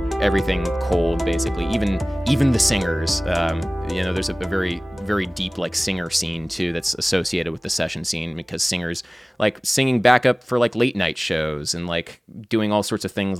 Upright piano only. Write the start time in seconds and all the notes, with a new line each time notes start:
Already playing: E4
0.11 G4
0.38 B4
0.65 C5
0.92 E4
1.20 E4
1.47 G4
1.73 E5
2.00 D4
2.27 E4
2.54 G4
2.81 B4
3.08 D4
3.36 E4
3.63 G4
3.90 B4
4.17 D4
4.44 E4
4.70 G4
4.97 B4
5.25 D4
5.52 E4
5.79 G4
6.06 B4
6.33 E4
6.60 G4
6.87 A4
7.14 C5
7.41 E4
7.68 G4
7.95 A4
8.22 C5
8.49 E4
8.76 G4
9.03 B4
9.30 C5
9.57 E4
9.84 G4
10.12 B4
10.38 C5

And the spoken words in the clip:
everything cold basically. Even even the singers um, you know there's a, a, very very deep like singer scene too that's associated with the session scene because singers like singing backup for like late night shows and like doing all sorts of things